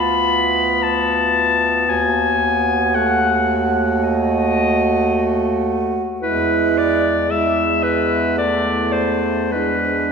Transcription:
Already playing: bass clarinet D2, tenor saxophone B3, alto saxophone F4, clarinet B5
0.83 clarinet A5
1.88 bass clarinet D#2, alto saxophone F#4, clarinet G#5
2.95 tenor saxophone A3, clarinet F#5
4.03 clarinet D#5
6.22 bass clarinet E2, tenor saxophone G#3, alto saxophone E4, clarinet B4
6.77 clarinet D5
7.29 tenor saxophone G#3, alto saxophone E4, clarinet E5
7.83 clarinet B4
8.38 tenor saxophone A3, alto saxophone E4, clarinet D5
8.92 clarinet C5
9.51 tenor saxophone G#3, clarinet B4
9.55 alto saxophone D4

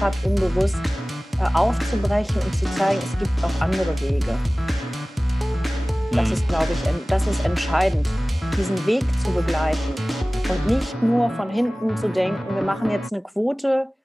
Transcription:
Already playing: 808-style bass B1
0.13 ride
0.25 kick
0.37 808-style bass F#1, transistor combo organ A2, ride
0.49 transistor combo organ B2
0.61 808-style bass E2, kick, ride
0.73 808-style bass B1, transistor combo organ E3
0.85 808-style bass B1, transistor combo organ B2, snare, clap, ride
0.97 transistor combo organ B2
1.09 transistor combo organ D3, ride
1.33 808-style bass B1, transistor combo organ B2, kick, ride
1.45 ride
1.57 ride
1.69 transistor combo organ E3
1.81 snare, clap, ride
2.05 kick, ride
2.29 transistor combo organ A2, kick, ride
2.41 transistor combo organ B2, ride
2.53 kick, ride
2.65 transistor combo organ F#3, snare
2.77 transistor combo organ E3, snare, clap, ride
2.89 transistor combo organ B2, snare
3.01 transistor combo organ B2, ride
3.13 808-style bass F#1, transistor combo organ F#3
3.25 808-style bass B1, transistor combo organ B2, kick, ride
3.37 snare
3.49 snare, ride
3.61 transistor combo organ E3, kick
3.73 snare, clap, ride
3.97 ride
4.09 kick
4.21 808-style bass F#1, transistor combo organ A2, ride
4.34 transistor combo organ B2
4.45 808-style bass E2, kick, ride
4.58 808-style bass B1, transistor combo organ E3
4.69 808-style bass B1, transistor combo organ B2, snare, clap, ride
4.82 transistor combo organ B2
4.93 transistor combo organ D3, ride
5.17 808-style bass B1, transistor combo organ B2, kick, ride
5.29 ride
5.41 soft synth lead A4, ride
5.54 transistor combo organ E3
5.65 snare, clap, ride
5.89 soft synth lead A4, kick, ride
6.13 transistor combo organ A2, kick, ride
6.25 transistor combo organ B2, ride
6.37 kick, ride
6.49 808-style bass F#1, transistor combo organ E3, snare
6.61 transistor combo organ B2, snare, clap, ride
6.73 transistor combo organ B2, snare
6.85 808-style bass B1, transistor combo organ D3, ride
7.09 808-style bass B1, transistor combo organ B2, kick, ride
7.21 snare
7.33 snare, ride
7.45 transistor combo organ E3, kick
7.57 snare, clap, ride
7.81 ride
7.93 kick
8.05 808-style bass F#1, transistor combo organ A2, ride
8.18 transistor combo organ B2
8.29 808-style bass E2, ride
8.41 808-style bass B1, transistor combo organ E3
8.53 808-style bass B1, transistor combo organ B2, snare, clap, ride
8.65 transistor combo organ B2
8.77 transistor combo organ D3, ride
9.01 808-style bass B1, transistor combo organ B2, kick, ride
9.13 ride
9.25 soft synth lead A4, ride
9.38 transistor combo organ E3
9.49 snare, clap, ride
9.73 snare, ride
9.97 transistor combo organ A2, ride
10.09 transistor combo organ B2, snare, ride
10.21 808-style bass F#1, soft synth lead F#4
10.33 transistor combo organ A2, soft synth lead F#4, ride
10.45 transistor combo organ A3, snare, clap, ride
10.57 808-style bass A1, transistor combo organ D3
10.69 808-style bass F#1, transistor combo organ E3, kick, ride
10.81 snare, ride
10.93 transistor combo organ B2, string section B2 A3 D4 C#5, ride
11.05 snare
11.17 snare, ride
11.29 transistor combo organ E3
11.41 ride
11.65 ride
11.89 transistor combo organ A2, ride
12.01 transistor combo organ B2
12.13 ride
12.25 transistor combo organ E3
12.37 transistor combo organ B2, ride
12.49 transistor combo organ B2
12.61 transistor combo organ D3, snare, ride
12.85 transistor combo organ B2, snare, ride
12.97 ride

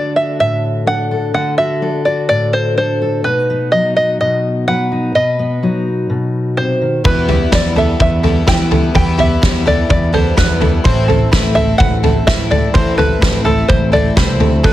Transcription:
Already playing: steel-string acoustic guitar D3 D4 F#4 A4, five-string banjo D5
0.16 steel-string acoustic guitar F#4, five-string banjo E5
0.39 steel-string acoustic guitar A2, five-string banjo E5
0.86 steel-string acoustic guitar D4 A4, five-string banjo F#5
1.11 steel-string acoustic guitar A4
1.34 steel-string acoustic guitar D3 A4, five-string banjo F#5
1.58 steel-string acoustic guitar F#4, five-string banjo E5
1.82 steel-string acoustic guitar D4 A4
2.05 steel-string acoustic guitar F#4, five-string banjo D5
2.29 steel-string acoustic guitar A2, five-string banjo D5
2.53 five-string banjo C5
2.77 steel-string acoustic guitar D4 A4, five-string banjo C5
3.02 steel-string acoustic guitar A4
3.24 steel-string acoustic guitar B2 D#4, five-string banjo B4
3.50 steel-string acoustic guitar B3
3.72 steel-string acoustic guitar F#3 D#4, five-string banjo D#5
3.97 steel-string acoustic guitar B3, five-string banjo D#5
4.21 steel-string acoustic guitar B2, five-string banjo D#5
4.67 steel-string acoustic guitar F#3 B4, five-string banjo F#5
4.92 steel-string acoustic guitar D#4
5.15 steel-string acoustic guitar B2 B4, five-string banjo D#5
5.39 steel-string acoustic guitar B3
5.63 steel-string acoustic guitar F#3 D#4
6.10 steel-string acoustic guitar B2
6.57 steel-string acoustic guitar C3, five-string banjo C5
6.82 steel-string acoustic guitar D#3
7.04 twelve-string acoustic guitar E2 B2 E3 G3 B3 E4, picked electric bass E2, steel-string acoustic guitar E2 E4, ukulele B4, five-string banjo B4, kick, floor tom
7.28 twelve-string acoustic guitar E3 G3 B3 E4, steel-string acoustic guitar B3, ukulele G4, floor tom
7.52 picked electric bass E2, twelve-string acoustic guitar E3 G3 B3 E4, steel-string acoustic guitar G3 E4, ukulele B4, five-string banjo D5, kick, snare, floor tom
7.76 twelve-string acoustic guitar E3 G3 B3 E4, steel-string acoustic guitar B3, ukulele A4, five-string banjo E5, floor tom
8.00 steel-string acoustic guitar E2, picked electric bass E2, ukulele B4, five-string banjo E5, kick, floor tom
8.23 twelve-string acoustic guitar E3 G3 B3 E4, ukulele A4, floor tom
8.47 twelve-string acoustic guitar E3 G3 B3 E4, picked electric bass E3, steel-string acoustic guitar G3 B4, ukulele B4, five-string banjo G5, kick, snare, floor tom
8.71 steel-string acoustic guitar E4, ukulele A4, floor tom
8.94 twelve-string acoustic guitar E2 B2 E3 G3 B3 E4, steel-string acoustic guitar E2 B4, picked electric bass E2, ukulele B4, five-string banjo G5, kick, floor tom
9.18 twelve-string acoustic guitar E3 G3 B3 E4, steel-string acoustic guitar B3, ukulele G4, five-string banjo E5, floor tom
9.42 picked electric bass E2, twelve-string acoustic guitar E3 G3 B3 E4, steel-string acoustic guitar G3 E4, ukulele B4, kick, snare, floor tom
9.66 twelve-string acoustic guitar E3 G3 B3 E4, steel-string acoustic guitar B3, ukulele A4, five-string banjo D5, floor tom
9.89 steel-string acoustic guitar E2, picked electric bass E2, ukulele B4, five-string banjo D5, kick, floor tom
10.13 twelve-string acoustic guitar E3 G3 B3 E4, ukulele A4, five-string banjo C5, floor tom
10.37 picked electric bass E2, twelve-string acoustic guitar E3 G3 B3 E4, steel-string acoustic guitar G3 E4, ukulele B4, five-string banjo B4, kick, snare, floor tom
10.61 steel-string acoustic guitar E4, ukulele A4, floor tom
10.84 picked electric bass A1, steel-string acoustic guitar A2 A4, twelve-string acoustic guitar A2 E3 A3 C4 E4, ukulele C5, five-string banjo C5, kick, floor tom
11.08 twelve-string acoustic guitar A3 C4 E4, steel-string acoustic guitar C4, ukulele A4, floor tom
11.32 picked electric bass A1, twelve-string acoustic guitar E3 A3 C4 E4, steel-string acoustic guitar A3 E4, ukulele B4, kick, snare, floor tom
11.55 steel-string acoustic guitar C4, twelve-string acoustic guitar C4 E4, ukulele A4, five-string banjo E5, floor tom
11.78 picked electric bass A1, steel-string acoustic guitar E2, ukulele B4, five-string banjo F#5, kick, floor tom
12.03 twelve-string acoustic guitar A3 C4 E4, ukulele A4, floor tom
12.26 picked electric bass A2, twelve-string acoustic guitar E3 C4 E4, steel-string acoustic guitar A3 A4, ukulele B4, five-string banjo E5, kick, snare, floor tom
12.50 steel-string acoustic guitar E4, ukulele A4, five-string banjo D5, floor tom
12.74 picked electric bass A1, steel-string acoustic guitar A2 A4, twelve-string acoustic guitar A2 E3 A3 C4 E4, ukulele C5, five-string banjo C5, kick, floor tom
12.98 twelve-string acoustic guitar A3 C4 E4, steel-string acoustic guitar C4, ukulele A4, five-string banjo B4, floor tom
13.21 picked electric bass A1, twelve-string acoustic guitar E3 A3 C4 E4, steel-string acoustic guitar A3, ukulele B4, kick, snare, floor tom
13.44 twelve-string acoustic guitar A3 C4 E4, steel-string acoustic guitar C4, ukulele A4, five-string banjo A4, floor tom
13.68 picked electric bass A1, steel-string acoustic guitar E2, ukulele B4, five-string banjo C5, kick, floor tom
13.92 twelve-string acoustic guitar A3 C4 E4, ukulele A4, five-string banjo D5, floor tom
14.15 picked electric bass C2, steel-string acoustic guitar B2, twelve-string acoustic guitar E3 A3 C4 E4, ukulele B4, five-string banjo C5, kick, snare, floor tom
14.40 picked electric bass D2, steel-string acoustic guitar C3, ukulele A4, floor tom
14.63 picked electric bass D2, twelve-string acoustic guitar D3 F#3 A3 D4 E4, ukulele A4, five-string banjo B4, kick, floor tom

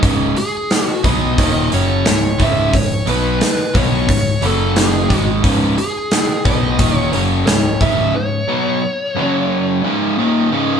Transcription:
0.02 picked electric bass C#1, overdriven electric guitar C#2 G#2 C#3, kick, open hi-hat
0.36 lead electric guitar G#4, muted distorted electric guitar stroke, muted overdriven electric guitar stroke, muted picked electric bass stroke, open hi-hat
0.71 snare, open hi-hat
0.86 lead electric guitar F#4
1.03 picked electric bass B1, overdriven electric guitar B2 F#3 B3, lead electric guitar D#5, kick, open hi-hat
1.38 picked electric bass D#1, overdriven electric guitar D#2 A#2 D#3, kick, open hi-hat
1.71 picked electric bass F#1, overdriven electric guitar F#2 C#3 F#3, lead electric guitar C#5, open hi-hat
2.05 picked electric bass C#1, overdriven electric guitar C#2 G#2, lead electric guitar C#5, snare, open hi-hat
2.38 picked electric bass C#1, overdriven electric guitar C#2 G#2 C#3, kick, open hi-hat
2.42 lead electric guitar E5
2.72 picked electric bass C#1, overdriven electric guitar C#2 G#2, kick, open hi-hat
2.76 lead electric guitar C#5
3.06 picked electric bass B1, overdriven electric guitar B2 F#3 B3, lead electric guitar B4, open hi-hat
3.41 snare, open hi-hat
3.74 picked electric bass B1, overdriven electric guitar B2 F#3 B3, lead electric guitar C#5, kick, open hi-hat
4.08 picked electric bass C#1, overdriven electric guitar C#2 G#2, kick, open hi-hat
4.41 picked electric bass F#1, overdriven electric guitar F#2 C#3 F#3, open hi-hat
4.46 lead electric guitar A4
4.76 lead electric guitar G#4, snare, open hi-hat
5.09 picked electric bass G#1, overdriven electric guitar G#2 D#3 G#3, kick, snare, open hi-hat
5.43 picked electric bass C#1, overdriven electric guitar C#2 G#2 C#3, kick, open hi-hat
5.77 lead electric guitar G#4, muted overdriven electric guitar stroke, muted picked electric bass stroke, muted distorted electric guitar stroke, open hi-hat
6.11 snare, open hi-hat
6.45 picked electric bass B1, overdriven electric guitar B2 F#3 B3, lead electric guitar D#5, kick, open hi-hat
6.79 picked electric bass D#1, overdriven electric guitar D#2 A#2 D#3, kick, open hi-hat
6.99 lead electric guitar C#5
7.12 picked electric bass F#1, overdriven electric guitar F#2 C#3 F#3, lead electric guitar C#5, open hi-hat
7.47 picked electric bass C#1, overdriven electric guitar C#2 G#2, lead electric guitar C#5, snare, open hi-hat
7.81 picked electric bass C#1, overdriven electric guitar C#2 G#2 C#3, lead electric guitar E5, kick, open hi-hat
8.15 overdriven electric guitar C#2 G#2, lead electric guitar C#5
8.47 overdriven electric guitar B2 F#3 B3
9.16 overdriven electric guitar F#2 C#3 F#3
9.83 overdriven electric guitar C#2 G#2 C#3
10.18 overdriven electric guitar D#2 A#2 D#3
10.51 overdriven electric guitar C#2 G#2 C#3

